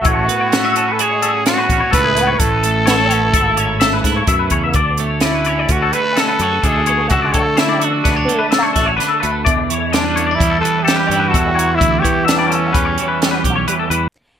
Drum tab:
HH |xxxxxxxxxx|xxxxxxxxxx|xxxxxxxxxx|xxxxxxxxxx|
SD |--o---o---|--o---oo--|--o---o---|--o-o-ooo-|
BD |o------oo-|o---o--ooo|o---o---o-|oo--o--o--|

HH |xxxxxxxxxx|xxxxxxxxxx|
SD |--o---o---|--o---o---|
BD |o---o---o-|oo--o--o--|